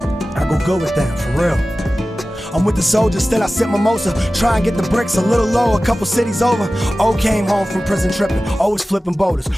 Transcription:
Already playing: upright bass E1, cuban tres D4
0.00 nylon-string guitar D3 G#3 B3 E4, high bongo, high conga, maracas
0.20 cuban tres G#4, high bongo, high conga, claves, maracas
0.40 upright bass E2, nylon-string guitar D3 G#3 B3 E4, clarinet E5, high bongo, high conga, maracas
0.59 cuban tres B4, clarinet E5, muted nylon-string guitar stroke, high bongo, high conga, claves, maracas
0.80 clarinet D5, cuban tres D5, high conga
0.99 upright bass A1, nylon-string guitar D3 G#3 B3 E4, high bongo, low bongo, high conga, maracas
1.19 cuban tres E4, clarinet C#5, high bongo, maracas
1.38 nylon-string guitar E3 A3 C#4 E4, clarinet C#5, high bongo, high conga, claves, maracas
1.58 nylon-string guitar A3 C#4 E4, cuban tres C#5, high bongo, high conga
1.79 high bongo, high conga, maracas
1.97 upright bass A2, nylon-string guitar A3 C#4 E4, cuban tres A4, clarinet A4, high bongo, high conga, claves, maracas
2.17 cuban tres C#4, muted nylon-string guitar stroke, high bongo, high conga, maracas
2.37 upright bass A2, cuban tres E4, high conga
2.57 upright bass A#2, nylon-string guitar E3 A3 C#4 E4, high bongo, low bongo, high conga, maracas
2.77 cuban tres C5, high bongo, high conga, claves, maracas
2.96 nylon-string guitar F3 A#3 C4 F4, cuban tres C4, high bongo, high conga, maracas
3.16 nylon-string guitar A#3 C4 F4, high bongo, high conga, maracas
3.36 cuban tres F4, high bongo, high conga, claves, maracas
3.55 upright bass F2, nylon-string guitar A#3 C4 F4, clarinet E5, high bongo, high conga, maracas
3.75 cuban tres A#4, clarinet E5, muted nylon-string guitar stroke, high bongo, high conga, claves, maracas
3.95 cuban tres C5, clarinet D5, high conga
4.15 upright bass F2, nylon-string guitar F3 A#3 C4 F4, high bongo, low bongo, high conga, maracas
4.35 cuban tres F4, clarinet C5, high bongo, high conga, maracas
4.54 nylon-string guitar C3 F3 A3 C4 F4, clarinet D5, high bongo, high conga, claves, maracas
4.74 nylon-string guitar F3 A3 C4 F4, cuban tres C5, high bongo, high conga
4.94 high bongo, high conga, maracas
5.13 upright bass A2, nylon-string guitar F3 A3 C4 F4, cuban tres A4, clarinet C5, high bongo, high conga, claves, maracas
5.33 cuban tres C4, muted nylon-string guitar stroke, high bongo, high conga, maracas
5.53 upright bass A2, cuban tres F4, high conga, maracas
5.72 upright bass G2, nylon-string guitar F3 A3 C4 F4, high bongo, low bongo, high conga, maracas
5.92 cuban tres A#4, high bongo, high conga, claves, maracas
6.11 nylon-string guitar D3 G3 A#3 D4 G4, cuban tres A#3, clarinet A4, high bongo, high conga, maracas
6.25 clarinet C5
6.31 nylon-string guitar G3 A#3 D4 G4, clarinet A#4, high bongo, high conga, maracas
6.52 cuban tres D4, high bongo, high conga, claves, maracas
6.71 upright bass G2, nylon-string guitar G3 A#3 D4 G4, high bongo, high conga, maracas
6.91 cuban tres G4, clarinet G4, muted nylon-string guitar stroke, high bongo, high conga, claves, maracas
7.11 cuban tres A#4, clarinet D5, high conga, maracas
7.30 upright bass A2, nylon-string guitar G3 D4 G4, high bongo, low bongo, high conga, maracas
7.51 cuban tres E4, clarinet C#5, high bongo, maracas
7.70 nylon-string guitar E3 A3 C#4 E4, high bongo, high conga, claves, maracas
7.90 nylon-string guitar A3 C#4 E4, cuban tres C#5, high bongo, high conga, maracas
8.10 high bongo, high conga, maracas
8.29 upright bass E2, nylon-string guitar A3 C#4 E4, cuban tres A4, high bongo, high conga, claves, maracas
8.49 cuban tres C#4, muted nylon-string guitar stroke, high bongo, high conga, maracas

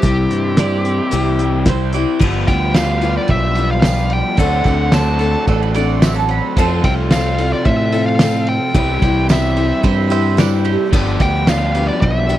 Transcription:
Already playing: overdriven electric guitar G3 C4 E4, lead electric guitar G4, harmonium G4 C5 E5 C6
0.02 fingered electric bass C2, steel-string acoustic guitar C3 G3 C4 E4 G4, kick, closed hi-hat
0.30 fingered electric bass G2, overdriven electric guitar E3, closed hi-hat
0.57 steel-string acoustic guitar G3 C4 E4 G4, mandolin D5, snare, closed hi-hat
0.85 overdriven electric guitar C4, closed hi-hat
1.11 fingered electric bass C2, steel-string acoustic guitar C3 G3 C4 E4 G4, closed hi-hat
1.39 overdriven electric guitar G3, closed hi-hat
1.65 steel-string acoustic guitar G3 C4 E4 G4, mandolin C5, kick, snare, closed hi-hat
1.93 overdriven electric guitar G3, steel-string acoustic guitar C4 E4 G4, mandolin D5, closed hi-hat
2.19 fingered electric bass G1, steel-string acoustic guitar G2 D3 F3 B3 F4 G4, overdriven electric guitar G3, harmonium F4 G4 D5 B5, kick, crash
2.48 fingered electric bass D2, steel-string acoustic guitar F3 B3 F4 G4, lead electric guitar G5, kick, ride
2.74 steel-string acoustic guitar F3 B3 F4 G4, lead electric guitar F5, snare, ride, tambourine
3.01 steel-string acoustic guitar F3 B3 F4 G4, ride
3.17 lead electric guitar D5
3.28 fingered electric bass B1, lead electric guitar E5, kick, ride
3.55 steel-string acoustic guitar F3 B3 F4 G4, ride
3.71 lead electric guitar F5
3.82 steel-string acoustic guitar F3 B3, snare, ride, tambourine
3.86 steel-string acoustic guitar F4 G4
4.10 lead electric guitar G5, ride
4.37 fingered electric bass D2, steel-string acoustic guitar D3 F#3 C4 D4 A4, overdriven electric guitar A3 F#4, harmonium A4 F#5 C6, lead electric guitar F#5, kick, ride
4.64 fingered electric bass D2, steel-string acoustic guitar C4 D4 A4, kick, ride
4.92 steel-string acoustic guitar F#3 C4 D4 A4, lead electric guitar A5, snare, ride, tambourine
5.19 steel-string acoustic guitar D4 A4, ride
5.23 steel-string acoustic guitar C4
5.47 fingered electric bass A1, mandolin A4, kick, ride
5.63 mandolin B4
5.74 steel-string acoustic guitar C4 D4 A4, mandolin D5, ride
6.02 steel-string acoustic guitar F#3 C4 D4, mandolin E5, snare, ride, tambourine
6.06 steel-string acoustic guitar A4
6.16 mandolin A5
6.29 mandolin B5, ride
6.56 overdriven electric guitar F2 C3 A3, fingered electric bass F2, steel-string acoustic guitar F3 C4 F4 A4, harmonium F4 C5, mandolin A5 C6, kick, ride
6.84 fingered electric bass C2, steel-string acoustic guitar C4 F4 A4, lead electric guitar G5, kick, ride
7.10 steel-string acoustic guitar F3 C4 F4, lead electric guitar F5, snare, ride, tambourine
7.15 steel-string acoustic guitar A4
7.38 steel-string acoustic guitar C4 F4 A4, ride
7.53 lead electric guitar D5
7.65 fingered electric bass A2, lead electric guitar E5, kick, ride
7.92 steel-string acoustic guitar C4 F4 A4, ride
8.06 lead electric guitar F5
8.19 steel-string acoustic guitar F3 C4 F4 A4, snare, ride, tambourine
8.47 lead electric guitar G5, ride
8.74 fingered electric bass C2, steel-string acoustic guitar C3 G3 B3 E4 G4, overdriven electric guitar E3 C4, harmonium G4 C5 E5 B5, lead electric guitar G5, kick, ride
9.02 fingered electric bass C2, steel-string acoustic guitar B3 E4 G4, kick, ride
9.29 steel-string acoustic guitar G3 B3 E4 G4, lead electric guitar E5, snare, ride, tambourine
9.57 steel-string acoustic guitar E4 G4, ride
9.83 fingered electric bass G2, mandolin C5 E5, kick, ride
10.10 steel-string acoustic guitar B3 E4 G4, mandolin C5 E5, ride
10.37 steel-string acoustic guitar G3 E4 G4, mandolin B4 D5, snare, ride, tambourine
10.65 mandolin G4, ride
10.93 fingered electric bass G1, steel-string acoustic guitar G2 D3 F3 B3 D4 G4, overdriven electric guitar G3, harmonium F4 D5, kick, crash
11.20 fingered electric bass D2, steel-string acoustic guitar F3 B3 D4 G4, lead electric guitar G5, kick, ride
11.47 steel-string acoustic guitar F3 B3 D4 G4, lead electric guitar F5, snare, ride, tambourine
11.75 steel-string acoustic guitar F3 B3 D4 G4, ride
11.88 lead electric guitar D5
12.01 fingered electric bass B1, lead electric guitar E5, kick, ride
12.29 steel-string acoustic guitar F3 B3 D4 G4, ride

